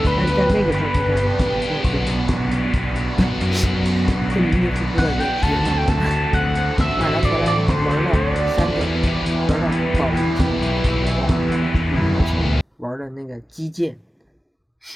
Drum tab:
HH |x-x-x-x-x-x-x-x-|x-x-x-x-x-x-x-x-|x-x-x-x-x-x-x-x-|x-x-x-x-x-x-x-x-|
SD |----o-------o---|----o-------o---|----o-------o---|----o-------o---|
T1 |----------------|----------------|----------------|----------------|
T2 |----------------|----------------|----------------|----------------|
FT |----------------|----------------|----------------|----------------|
BD |o---o---o---o---|o---o---o---o---|o---o---o---o---|o---o---o---o---|

HH |x-x-x-x-x-x-x-x-|x-x-x-x-x-x-x-x-|x-x-x-x---------|
SD |----o-------o---|----o-------o---|----o---o-------|
T1 |----------------|----------------|----------oo----|
T2 |----------------|----------------|------------o---|
FT |----------------|----------------|--------------oo|
BD |o---o---o---o---|o---o---o---o---|o---o---o---o---|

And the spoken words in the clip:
但在那个状态下，我就啊，那我就买了吧，买了吧，哎，就迷迷糊糊的就直接买了，买了回来玩了三个，玩了保龄球，玩了羽毛球，玩的那个击剑，